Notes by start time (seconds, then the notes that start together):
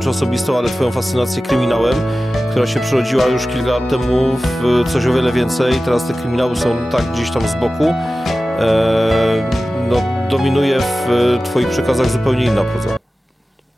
Already playing: F#2 F#3 A3 C#4 E4 A4 F#5 E6
0.02 F#3
0.23 F#3, closed hi-hat
0.44 F#3
0.64 F#2 F#3, cross-stick, closed hi-hat
0.86 F#3
1.06 F#3, closed hi-hat
1.29 F#3
1.49 B1 F#3 E4 G#4 C#5, closed hi-hat
1.71 F#3
1.92 A1 A3 G#5 C#6, kick, closed hi-hat
2.12 A3
2.34 A3 D5, kick, closed hi-hat
2.56 A3
2.76 A3 E5, closed hi-hat
2.97 A3
3.18 B1 B3 B4 D#5 A5 D#6, cross-stick, closed hi-hat
3.22 F#4 A4
3.39 B3
3.60 B3, closed hi-hat
3.81 B3
4.00 B1 B3, closed hi-hat
4.23 B3
4.43 E2 E3 E4 B4 A5 E6, kick, closed hi-hat
4.65 B3
4.86 E3, kick, closed hi-hat
5.07 B3
5.28 E3, closed hi-hat
5.50 B3
5.71 E2 E3 B4 G#5 E6, cross-stick, closed hi-hat
5.93 B3
6.13 E3, closed hi-hat
6.36 B3
6.56 E2 E3, closed hi-hat
6.61 G#4 B4 D5
6.78 B3
6.98 E2 E3, kick, closed hi-hat
7.19 B3
7.40 E3 E5, kick, closed hi-hat
7.63 B3
7.83 E3, closed hi-hat
7.87 F#5
8.05 B3
8.25 E2 E3 A4 F#5 C#6, cross-stick, closed hi-hat
8.30 A4 C#5 E5
8.48 C#4
8.68 E3, closed hi-hat
8.91 C#4
9.09 E2 E3 A4 C#5 E5, closed hi-hat
9.34 C#4
9.51 F#2 F#3 F#5, kick, closed hi-hat
9.74 C#4
9.94 F#3 F#5, kick, closed hi-hat
10.16 C#4
10.37 F#3 G#5, closed hi-hat
10.58 C#4
10.78 F#2 F#3 B4 F#5 D6, cross-stick, closed hi-hat
10.82 A4
10.99 D4
11.20 F#3, closed hi-hat
11.42 D4
11.61 E2 F#3 B4, closed hi-hat
11.67 E4
11.85 D4
12.04 A1 A3 A4 E5 C#6, kick, closed hi-hat
12.26 A3
12.46 A3 C#5, kick, closed hi-hat
12.69 A3
12.88 A3 C#5, closed hi-hat